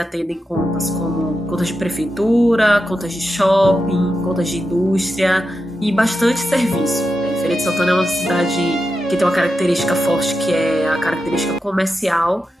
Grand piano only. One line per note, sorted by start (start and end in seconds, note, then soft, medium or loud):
0.54 3.60 A#1 soft
0.54 3.60 A#2 soft
0.54 3.59 G#3 soft
0.54 3.60 C#4 soft
0.54 3.60 F4 soft
0.54 3.61 A#4 soft
3.62 6.68 A#1 soft
3.62 6.67 A#2 soft
3.62 6.67 G#3 soft
3.62 6.67 C#4 soft
3.62 6.68 F4 soft
3.62 6.68 A#4 medium
6.71 7.83 A#2 soft
6.71 8.18 G#3 medium
6.71 8.18 C#4 soft
6.71 8.18 F4 soft
6.71 8.18 A#4 medium
8.25 9.71 G#3 medium
8.25 9.72 C#4 medium
8.25 9.72 F4 soft
8.25 9.72 A#4 medium
9.78 10.90 A#2 soft
9.78 11.25 G#3 medium
9.78 11.25 C#4 soft
9.78 11.25 F4 soft
9.78 11.26 G#4 medium
11.32 11.58 G#3 medium
11.32 11.58 C#4 medium
11.32 11.58 F4 medium
11.32 11.58 A#4 medium